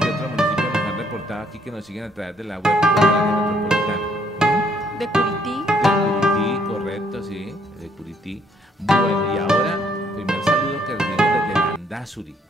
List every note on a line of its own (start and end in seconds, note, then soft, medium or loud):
0.00 1.17 D3 soft
0.00 0.58 C5 medium
0.00 0.44 D#5 medium
0.38 1.98 D5 medium
0.58 0.74 C5 medium
0.74 2.46 C5 medium
2.65 2.89 G#4 medium
2.83 3.01 G4 medium
2.97 5.12 G#3 medium
3.01 3.17 G4 medium
3.17 4.41 G#4 medium
3.71 5.42 C5 medium
4.41 5.21 G#4 medium
5.15 5.74 G4 medium
5.68 5.91 G#4 medium
5.84 8.11 G3 medium
5.84 6.22 G4 medium
6.22 8.26 G4 medium
8.89 11.15 G3 soft
8.89 10.95 G4 medium
9.49 10.46 D5 medium
10.29 10.99 C5 medium
10.47 11.76 D5 medium
11.00 11.76 C5 medium
11.19 11.61 G#4 medium
11.55 11.76 G4 medium